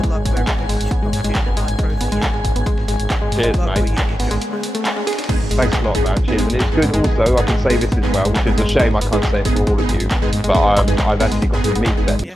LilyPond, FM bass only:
\new Staff \with { instrumentName = "FM bass" } { \clef bass \time 4/4 \key gis \minor \tempo 4 = 137 r16 gis,,16 gis,,16 gis,,16 r16 gis,,16 gis,,16 gis,,16 r16 gis,,16 gis,16 gis,,16 r16 fis,,16 gis,,16 gis,,16 | r16 gis,,16 gis,,16 gis,,16 r16 gis,,16 gis,,16 gis,,16 r16 gis,,16 gis,,16 gis,,16 r16 gis,,16 gis,16 gis,,16 | r16 gis,,16 gis,,16 gis,,16 r16 gis,,16 gis,,16 gis,,16 r2 | r16 gis,,16 gis,,16 gis,,16 r16 gis,,16 gis,,16 gis,,16 r16 gis,,16 gis,,16 gis,,16 r16 gis,,16 gis,16 gis,,16 |
r16 gis,,16 gis,,16 gis,,16 r16 gis,,16 gis,,16 gis,,16 r16 gis,,16 gis,16 gis,,16 r16 fis,,16 gis,,16 gis,,16 | r16 gis,,16 gis,,16 gis,,16 r16 gis,,16 gis,,16 gis,,16 r16 gis,,16 gis,,16 gis,,16 r16 gis,,16 gis,16 gis,,16 | r16 gis,,16 gis,,16 gis,,16 r16 gis,,16 gis,,16 gis,,16 r16 gis,,16 gis,16 gis,,16 r16 fis,,16 gis,,16 gis,,16 | }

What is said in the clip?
of luck for every, every opportunity that life throws at you. Cheers, Good luck mate. with your new job, man. Thanks a lot, man. Cheers. And it's good also, I can say this as well, which is a shame I can't say it for all of you, but um, I've actually got to meet Ben Yeah.